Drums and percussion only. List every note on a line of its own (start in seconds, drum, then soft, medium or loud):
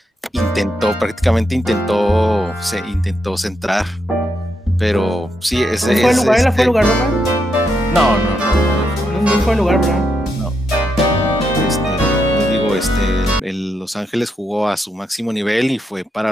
6.82 open hi-hat soft
7.25 closed hi-hat soft
7.53 open hi-hat soft
7.67 open hi-hat soft
7.95 snare medium
7.95 ride medium
8.38 open hi-hat soft
8.53 open hi-hat soft
8.96 closed hi-hat medium
9.40 open hi-hat soft
9.83 closed hi-hat medium
10.26 open hi-hat soft
10.69 closed hi-hat medium
10.97 snare medium
10.97 ride medium
11.40 snare soft
11.55 closed hi-hat soft
11.98 open hi-hat soft
12.40 closed hi-hat medium
12.69 open hi-hat soft
12.83 open hi-hat soft
13.26 closed hi-hat medium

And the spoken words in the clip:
intentó, prácticamente intentó, se intentó centrar. Pero sí, ese ¿Fue el lugar, fue el este lugar. No, no, no, no era. No, era no, fue el lugar, ¿verdad? No, no. Este, les digo, este, el, Los Ángeles jugó a su máximo nivel y fue para